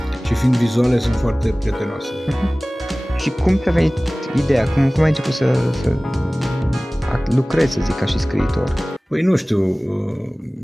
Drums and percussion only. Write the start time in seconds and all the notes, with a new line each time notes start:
0.15 snare
0.25 kick, closed hi-hat
0.44 closed hi-hat
0.54 snare, clap, closed hi-hat
0.84 open hi-hat
1.03 snare, closed hi-hat
1.13 kick, closed hi-hat
1.43 kick, closed hi-hat
1.62 closed hi-hat
2.31 kick, closed hi-hat
2.61 closed hi-hat
2.80 closed hi-hat
2.90 snare, clap, closed hi-hat
3.20 open hi-hat
3.38 kick, snare, closed hi-hat
3.49 kick, closed hi-hat
3.78 kick, closed hi-hat
3.97 kick, closed hi-hat
4.07 snare, clap, closed hi-hat
4.37 open hi-hat
4.56 closed hi-hat
4.66 kick, closed hi-hat
4.96 kick, closed hi-hat
5.15 closed hi-hat
5.25 snare, clap, closed hi-hat
5.55 open hi-hat
5.74 snare, closed hi-hat
5.84 kick, closed hi-hat
6.14 kick, closed hi-hat
6.33 closed hi-hat
6.42 snare, clap, closed hi-hat
6.62 kick
6.73 open hi-hat
6.92 closed hi-hat
7.02 kick, closed hi-hat
7.31 closed hi-hat
7.50 closed hi-hat
7.60 snare, clap, closed hi-hat
7.90 open hi-hat
8.09 kick, snare, closed hi-hat
8.20 kick, closed hi-hat
8.49 kick, closed hi-hat
8.68 kick, closed hi-hat
8.78 snare, clap, closed hi-hat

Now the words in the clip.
Și fiind vizuale, sunt foarte prietenoase. Uh-huh. Și cum ți-a venit ideea? Cum, cum ai început să, să lucrezi, să zic, ca și scriitor? Păi nu știu, uh,